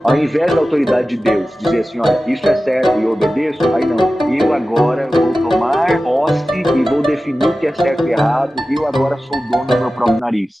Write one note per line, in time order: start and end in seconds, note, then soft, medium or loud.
0.08 0.37 D3 medium
0.08 0.44 D5 medium
0.48 0.77 E3 medium
0.48 0.87 E4 medium
0.48 0.87 G4 medium
0.48 0.83 B4 medium
0.87 1.16 G3 medium
0.87 1.22 C5 medium
1.26 1.54 F#3 medium
1.26 1.61 D5 medium
1.65 1.93 E3 medium
1.65 2.05 E5 medium
2.04 2.33 D#3 medium
2.04 2.42 B4 medium
2.04 2.42 D#5 medium
2.04 2.39 F#5 medium
2.44 2.72 G3 medium
2.44 2.79 D#5 medium
2.84 3.12 F#3 medium
2.84 3.21 D#4 medium
2.84 3.21 F#4 medium
2.84 3.23 B4 medium
3.22 3.49 D#3 medium
3.22 3.55 A4 medium
3.60 3.88 E3 medium
3.60 3.80 B3 medium
3.60 3.80 E4 medium
3.60 3.81 G4 medium
3.82 4.00 E4 medium
3.98 4.26 F#3 medium
3.98 4.19 F#4 medium
4.20 4.38 D4 medium
4.40 4.75 G3 medium
4.40 4.75 B3 medium
4.40 4.77 E4 medium
4.76 5.04 D3 medium
4.76 5.10 F#4 medium
5.13 5.40 E3 medium
5.13 5.33 B3 medium
5.13 5.33 E4 medium
5.13 5.33 G4 medium
5.35 5.53 E4 medium
5.51 5.78 F#3 medium
5.51 5.71 F#4 medium
5.73 5.91 G4 medium
5.89 6.16 E3 medium
5.89 6.28 A4 medium
6.28 6.55 D3 medium
6.28 6.47 B4 medium
6.49 6.67 D5 medium
6.65 7.20 E3 medium
6.65 6.85 E4 medium
6.65 6.85 G4 medium
6.65 6.85 C5 medium
6.87 7.04 E5 medium
7.05 7.42 D5 medium
7.41 7.68 G3 medium
7.41 7.77 G4 medium
7.41 7.78 C5 medium
7.41 7.74 E5 medium
7.79 7.97 F3 medium
7.79 8.12 F5 medium
7.99 8.16 E3 medium
8.17 8.71 D3 medium
8.17 8.50 G5 medium
8.58 8.75 A5 medium
8.77 8.93 C6 medium
8.94 9.47 C3 medium
8.94 9.26 B5 medium
9.33 9.50 A5 medium
9.53 9.69 F5 loud
9.69 9.96 B2 medium
9.69 10.05 B4 medium
9.69 10.05 D5 medium
9.69 10.07 G5 loud
10.06 10.20 A2 medium
10.06 10.20 F5 medium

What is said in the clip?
Ao invés da autoridade de Deus dizer assim, olha, isso é certo e eu obedeço, aí não, eu agora vou tomar posse e vou definir o que é certo e errado, eu agora sou o dono do meu próprio nariz.